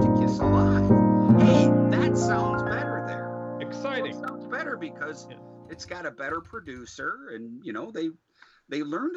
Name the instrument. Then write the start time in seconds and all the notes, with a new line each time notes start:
grand piano
Already playing: A#2 G3 C4 D#4
0.41 G1 G2
0.89 A#2 G3 C4 D#4
1.29 A#2
1.35 F3
1.41 G#3
1.47 C4
1.54 D4
1.97 F4
2.04 G#4
2.12 C5
2.21 F5
2.31 G#5
2.42 C6
2.54 F6
2.66 G#6